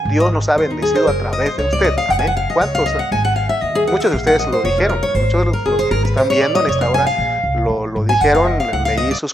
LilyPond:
<<
  \new Staff \with { instrumentName = "Steel-string acoustic guitar" } { \time 4/4 \key bes \minor \tempo 4 = 235 aes''8 ees''8 r4 c''8 ees'8 aes'8 c''8 | bes'4 ees''8 c''8 des''8 d''8 ees''8 f''8 | \tuplet 3/2 { ges''8 aes''8 ges''8 } f''8 ees''8 des''8 f''8 ees''8 ges''8 | aes''8 ges''8 f''8 e''8 ees''8 aes'8 ges''8 e''8 |
f''8 ges''8 ees''8 c''8 des''8 f'8 bes'8 des''8 | c''4. bes'8 aes'8 c''8 bes'8 ces''8 | c''8 des''8 d''8 ees''8 des''8 f''8 aes''8 f''8~ | f''2 r4. aes''8 |
ges''8 f''8 ees''8 f''8 ges''8 f''8 ees''8 d''8 | }
  \new Staff \with { instrumentName = "Upright bass" } { \clef bass \time 4/4 \key bes \minor aes,,2 ees,2 | ges,,2 des,2 | ges,,2 des,2 | aes,,2 ees,2 |
bes,,2 f,,2 | aes,,2 ges,,4 aes,,4 | bes,,2 f,,2 | bes,,4 c,4 bes,,4 aes,,4 |
ges,,2 des,2 | }
>>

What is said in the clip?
Dios nos ha bendecido a través de usted. Amén. ¿Cuántos? Muchos de ustedes lo dijeron, muchos de los que me están viendo en esta hora lo, dijeron, leí sus